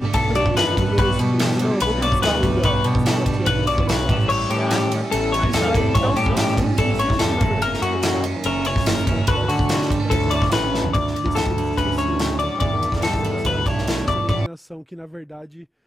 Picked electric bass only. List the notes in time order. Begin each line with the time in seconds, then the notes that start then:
0.14 B1
0.57 F#2
0.98 B1
1.19 B2
1.81 B1
2.23 D2
2.64 B1
2.85 B2
3.47 B1
3.88 B1
4.09 A1
4.50 A2
5.12 A1
5.54 E2
5.95 A1
6.17 A2
6.78 A1
7.21 E2
7.41 F#1
7.82 F#2
8.45 F#1
8.87 F#1
9.28 D2
9.49 D3
10.11 D2
10.53 A1
10.95 D2
11.26 D2
11.46 D2
11.77 D2
12.61 E2
12.93 E2
13.14 E2
13.45 D2
13.66 B1
14.08 E2
14.29 A1